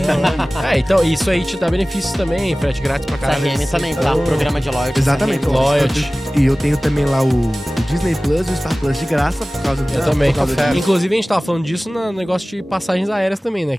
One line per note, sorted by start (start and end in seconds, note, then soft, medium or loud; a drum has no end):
0.00 0.13 D#4 medium
0.00 0.13 G4 medium
0.00 0.13 G#4 medium
0.00 11.06 A#4 medium
0.00 0.13 C5 medium
0.00 0.13 G5 medium
0.00 11.07 A#5 medium
0.00 open hi-hat loud
0.16 0.23 D#2 medium
0.16 0.31 D#4 medium
0.16 0.31 G4 medium
0.16 0.31 G#4 medium
0.16 0.31 C5 medium
0.16 0.31 G5 medium
0.27 kick loud
0.27 snare loud
0.27 closed hi-hat medium
0.40 0.49 D#4 medium
0.40 0.49 G4 medium
0.40 0.49 G#4 medium
0.40 0.49 C5 medium
0.40 0.49 G5 medium
0.40 closed hi-hat medium
0.51 0.80 G#1 loud
0.51 open hi-hat loud
0.63 0.95 D#4 medium
0.63 0.95 F#4 medium
0.63 0.95 G#4 medium
0.63 0.95 C5 medium
0.63 0.95 F#5 medium
0.63 closed hi-hat soft
0.74 kick loud
0.74 closed hi-hat medium
0.87 1.15 G#1 medium
0.87 closed hi-hat medium
0.98 1.14 D#4 medium
0.98 1.14 F#4 medium
0.98 1.14 G#4 medium
0.98 1.14 C5 medium
0.98 1.14 F#5 medium
0.98 open hi-hat loud
1.10 closed hi-hat soft
1.20 kick loud
1.20 snare loud
1.20 closed hi-hat medium
1.33 1.41 G#1 loud
1.33 1.65 C#4 medium
1.33 1.65 F4 medium
1.33 1.65 G#4 medium
1.33 1.65 A#4 medium
1.33 1.65 F5 loud
1.33 closed hi-hat medium
1.44 open hi-hat loud
1.57 closed hi-hat soft
1.68 1.76 C#2 loud
1.68 2.01 C#4 medium
1.68 2.01 F4 medium
1.68 2.01 G#4 medium
1.68 2.01 A#4 medium
1.68 2.01 F5 medium
1.68 kick loud
1.68 closed hi-hat medium
1.80 closed hi-hat medium
1.91 open hi-hat loud
2.04 2.11 A#1 medium
2.04 2.19 C#4 medium
2.04 2.19 F4 medium
2.04 2.19 G#4 medium
2.04 2.19 A#4 medium
2.04 2.19 F5 medium
2.04 closed hi-hat soft
2.14 kick loud
2.14 snare loud
2.14 closed hi-hat medium
2.27 2.37 C#4 medium
2.27 2.37 F4 medium
2.27 2.37 G#4 medium
2.27 2.37 A#4 medium
2.27 2.37 F5 medium
2.27 closed hi-hat soft
2.38 2.67 C2 loud
2.38 open hi-hat loud
2.51 2.83 C4 medium
2.51 2.83 D#4 medium
2.51 2.83 G4 medium
2.51 2.83 A#4 medium
2.51 2.83 D#5 medium
2.51 closed hi-hat soft
2.62 kick loud
2.62 closed hi-hat medium
2.74 3.02 C2 medium
2.74 closed hi-hat medium
2.85 kick medium
2.85 open hi-hat loud
2.98 3.13 C4 medium
2.98 3.13 D#4 medium
2.98 3.13 G4 medium
2.98 3.13 A#4 medium
2.98 3.13 G5 medium
2.98 closed hi-hat soft
3.08 kick loud
3.08 snare loud
3.08 closed hi-hat medium
3.21 3.28 C2 medium
3.21 3.30 C4 medium
3.21 3.30 D#4 medium
3.21 3.30 G4 medium
3.21 3.30 A#4 medium
3.21 3.30 C5 medium
3.21 closed hi-hat medium
3.32 3.53 C4 loud
3.32 3.53 D#4 medium
3.32 3.53 G4 medium
3.32 3.53 A#4 medium
3.32 3.53 C5 loud
3.32 open hi-hat loud
3.44 closed hi-hat soft
3.55 3.64 G#1 medium
3.55 3.88 D#4 medium
3.55 3.88 G4 medium
3.55 3.88 G#4 medium
3.55 3.88 C5 medium
3.55 3.88 G5 medium
3.55 kick loud
3.55 closed hi-hat medium
3.55 ride medium
3.55 shaker medium
3.68 closed hi-hat soft
3.68 shaker soft
3.79 open hi-hat loud
3.79 ride medium
3.91 3.99 D#2 medium
3.91 4.07 D#4 medium
3.91 4.07 G4 medium
3.91 4.07 G#4 medium
3.91 4.07 C5 medium
3.91 4.07 G5 medium
3.91 snare soft
3.91 shaker medium
4.02 kick loud
4.02 snare loud
4.02 closed hi-hat medium
4.02 ride medium
4.02 shaker medium
4.15 4.24 D#4 medium
4.15 4.24 G4 medium
4.15 4.24 G#4 medium
4.15 4.24 C5 medium
4.15 4.24 G5 loud
4.15 closed hi-hat medium
4.15 shaker soft
4.26 4.55 G#1 loud
4.26 open hi-hat loud
4.26 ride medium
4.38 4.70 D#4 medium
4.38 4.70 F#4 medium
4.38 4.70 G#4 medium
4.38 4.70 C5 medium
4.38 4.70 F#5 medium
4.38 snare medium
4.38 closed hi-hat soft
4.38 shaker medium
4.49 kick loud
4.49 closed hi-hat medium
4.49 ride medium
4.49 shaker medium
4.62 4.90 G#1 medium
4.62 snare soft
4.62 closed hi-hat soft
4.62 shaker soft
4.72 4.89 D#4 medium
4.72 4.89 F#4 medium
4.72 4.89 G#4 medium
4.72 4.89 C5 medium
4.72 4.89 F#5 medium
4.72 open hi-hat loud
4.72 ride medium
4.85 closed hi-hat soft
4.85 ride soft
4.85 shaker medium
4.95 kick loud
4.95 snare loud
4.95 closed hi-hat medium
4.95 ride medium
4.95 shaker medium
5.09 5.16 G#1 loud
5.09 5.40 C#4 medium
5.09 5.40 F4 medium
5.09 5.40 G#4 medium
5.09 5.40 A#4 medium
5.09 5.40 F5 loud
5.09 closed hi-hat medium
5.09 shaker soft
5.20 open hi-hat loud
5.20 ride medium
5.32 closed hi-hat soft
5.32 shaker medium
5.43 5.51 C#2 medium
5.43 5.76 C#4 medium
5.43 5.76 F4 medium
5.43 5.76 G#4 medium
5.43 5.76 A#4 medium
5.43 5.76 F5 medium
5.43 kick loud
5.43 closed hi-hat medium
5.43 ride medium
5.43 shaker medium
5.55 snare soft
5.55 closed hi-hat medium
5.55 shaker soft
5.66 open hi-hat loud
5.66 ride medium
5.79 5.86 A#1 medium
5.79 5.94 C#4 medium
5.79 5.94 F4 medium
5.79 5.94 G#4 medium
5.79 5.94 A#4 medium
5.79 5.94 F5 medium
5.79 closed hi-hat soft
5.79 ride soft
5.79 shaker medium
5.89 kick loud
5.89 snare loud
5.89 closed hi-hat medium
5.89 ride medium
5.89 shaker medium
6.02 6.12 C#4 medium
6.02 6.12 F4 medium
6.02 6.12 G#4 medium
6.02 6.12 A#4 medium
6.02 6.12 F5 loud
6.02 closed hi-hat medium
6.02 ride soft
6.02 shaker soft
6.13 6.42 C2 loud
6.13 open hi-hat loud
6.13 ride medium
6.26 6.57 C4 medium
6.26 6.57 D#4 medium
6.26 6.57 G4 medium
6.26 6.57 A#4 medium
6.26 6.57 D#5 medium
6.26 closed hi-hat soft
6.26 shaker medium
6.37 kick loud
6.37 closed hi-hat medium
6.37 ride medium
6.37 shaker medium
6.49 6.77 C2 medium
6.49 snare soft
6.49 closed hi-hat medium
6.49 shaker soft
6.60 6.76 C4 medium
6.60 6.76 D#4 medium
6.60 6.76 G4 medium
6.60 6.76 A#4 medium
6.60 6.76 D#5 medium
6.60 kick medium
6.60 open hi-hat loud
6.60 ride medium
6.72 snare soft
6.72 closed hi-hat soft
6.72 shaker medium
6.83 kick loud
6.83 snare loud
6.83 closed hi-hat medium
6.83 ride medium
6.83 shaker medium
6.96 7.03 C2 loud
6.96 7.28 C4 medium
6.96 7.28 D#4 medium
6.96 7.28 G4 medium
6.96 7.28 A#4 medium
6.96 7.28 D#5 loud
6.96 snare soft
6.96 closed hi-hat medium
6.96 shaker soft
7.07 open hi-hat loud
7.07 open hi-hat medium
7.19 closed hi-hat soft
7.19 shaker medium
7.30 7.39 G#1 loud
7.30 7.63 D#4 medium
7.30 7.63 G4 medium
7.30 7.63 G#4 medium
7.30 7.63 C5 medium
7.30 7.63 G5 medium
7.30 kick loud
7.30 closed hi-hat medium
7.30 ride medium
7.30 shaker medium
7.43 closed hi-hat medium
7.43 shaker soft
7.54 open hi-hat loud
7.54 ride medium
7.66 7.73 D#2 medium
7.66 7.81 D#4 medium
7.66 7.82 G4 medium
7.66 7.82 G#4 medium
7.66 7.82 C5 medium
7.66 7.82 G5 medium
7.66 snare soft
7.66 shaker medium
7.77 kick loud
7.77 snare loud
7.77 closed hi-hat medium
7.77 ride medium
7.77 shaker medium
7.90 7.99 D#4 medium
7.90 7.99 G4 medium
7.90 7.99 G#4 medium
7.90 7.99 C5 medium
7.90 7.99 G5 loud
7.90 closed hi-hat medium
7.90 shaker soft
8.00 8.30 G#1 loud
8.00 open hi-hat loud
8.00 ride medium
8.13 8.45 D#4 medium
8.13 8.45 F#4 medium
8.13 8.45 G#4 medium
8.13 8.45 C5 medium
8.13 8.45 F#5 medium
8.13 snare medium
8.13 closed hi-hat soft
8.13 shaker medium
8.24 kick loud
8.24 closed hi-hat medium
8.24 ride medium
8.24 shaker medium
8.37 8.65 G#1 medium
8.37 snare soft
8.37 closed hi-hat medium
8.37 shaker soft
8.48 8.64 D#4 medium
8.48 8.64 F#4 medium
8.48 8.64 G#4 medium
8.48 8.64 C5 medium
8.48 8.64 F#5 medium
8.48 open hi-hat loud
8.48 ride medium
8.60 closed hi-hat soft
8.60 ride soft
8.60 shaker medium
8.70 kick loud
8.70 snare loud
8.70 closed hi-hat medium
8.70 ride medium
8.70 shaker medium
8.83 8.91 G#1 loud
8.83 9.15 C#4 medium
8.83 9.15 F4 medium
8.83 9.15 G#4 medium
8.83 9.15 A#4 medium
8.83 9.15 F5 loud
8.83 closed hi-hat medium
8.83 shaker soft
8.95 open hi-hat loud
8.95 ride medium
9.07 closed hi-hat soft
9.07 shaker medium
9.18 9.26 C#2 loud
9.18 9.51 C#4 medium
9.18 9.51 F4 medium
9.18 9.51 G#4 medium
9.18 9.51 A#4 medium
9.18 9.51 F5 medium
9.18 kick loud
9.18 closed hi-hat medium
9.18 ride medium
9.18 shaker medium
9.31 snare medium
9.31 closed hi-hat medium
9.31 shaker soft
9.41 open hi-hat loud
9.41 ride medium
9.54 9.61 A#1 medium
9.54 9.69 C#4 medium
9.54 9.69 F4 medium
9.54 9.69 G#4 medium
9.54 9.69 A#4 medium
9.54 9.69 F5 medium
9.54 open hi-hat medium
9.54 ride soft
9.54 shaker medium
9.64 kick loud
9.64 snare loud
9.64 closed hi-hat medium
9.64 ride medium
9.64 shaker medium
9.77 9.87 C#4 medium
9.77 9.87 F4 medium
9.77 9.87 G#4 medium
9.77 9.87 A#4 medium
9.77 9.87 F5 loud
9.77 closed hi-hat medium
9.77 ride soft
9.77 shaker soft
9.88 10.17 C2 loud
9.88 open hi-hat loud
9.88 ride medium
10.01 10.33 C4 medium
10.01 10.33 D#4 medium
10.01 10.33 G4 medium
10.01 10.33 A#4 medium
10.01 10.33 D#5 medium
10.01 closed hi-hat soft
10.01 shaker medium
10.11 kick loud
10.11 snare medium
10.11 closed hi-hat medium
10.11 ride medium
10.11 shaker medium
10.17 snare medium
10.17 ride medium
10.24 10.52 C2 medium
10.24 snare loud
10.24 closed hi-hat medium
10.24 ride medium
10.24 shaker soft
10.30 snare medium
10.30 ride medium
10.35 kick medium
10.35 snare loud
10.35 open hi-hat loud
10.35 ride medium
10.48 10.63 C4 medium
10.48 10.63 D#4 medium
10.48 10.63 G4 medium
10.48 10.63 A#4 medium
10.48 10.63 G5 medium
10.48 closed hi-hat soft
10.48 shaker medium
10.58 snare loud
10.58 closed hi-hat medium
10.58 ride medium
10.58 shaker medium
10.71 10.78 C2 medium
10.71 10.80 C4 medium
10.71 10.80 D#4 medium
10.71 10.80 G4 medium
10.71 10.80 A#4 medium
10.71 10.80 C5 loud
10.71 snare soft
10.71 closed hi-hat medium
10.71 shaker soft
10.82 11.03 C4 loud
10.82 11.03 D#4 medium
10.82 11.03 G4 medium
10.82 11.03 A#4 medium
10.82 11.03 C5 loud
10.82 open hi-hat medium
10.82 open hi-hat loud
10.95 closed hi-hat soft
10.95 shaker medium
11.05 11.38 G#3 medium
11.05 11.38 C4 medium
11.05 11.38 D#4 medium
11.05 11.38 G4 medium
11.05 11.38 C5 medium
11.05 13.25 D#5 medium
11.05 13.25 D#6 medium
11.05 downlifter medium
11.41 11.56 G#3 medium
11.41 11.56 C4 medium
11.41 11.56 D#4 medium
11.41 11.57 G4 medium
11.41 11.57 C5 medium
11.65 11.74 G#3 medium
11.65 11.74 C4 medium
11.65 11.74 D#4 medium
11.65 11.74 G4 medium
11.65 11.74 C5 medium
11.88 12.20 G#3 medium
11.88 12.20 C4 medium
11.88 12.20 D#4 medium
11.88 12.20 F#4 medium
11.88 12.20 C5 medium
12.23 12.39 G#3 medium
12.23 12.39 C4 medium
12.23 12.39 D#4 medium
12.23 12.39 F#4 medium
12.23 12.39 C5 medium
12.59 12.90 A#3 medium
12.59 12.90 C#4 medium
12.59 12.90 F4 medium
12.59 12.90 G#4 medium
12.59 12.90 C#5 medium
12.93 13.25 A#3 medium
12.93 13.25 C#4 medium
12.93 13.25 F4 medium
12.93 13.25 G#4 medium
12.93 13.25 C#5 medium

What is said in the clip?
É, então isso aí te dá benefícios também, frete grátis pra caralho. CRM também, tá? Então, Programa de loyalty. Exatamente. Loyalty. E eu tenho também lá o, o Disney Plus e o Star Plus de graça por causa do Eu também. Por causa Café. disso. Inclusive, a gente tava falando disso no negócio de passagens aéreas também, né?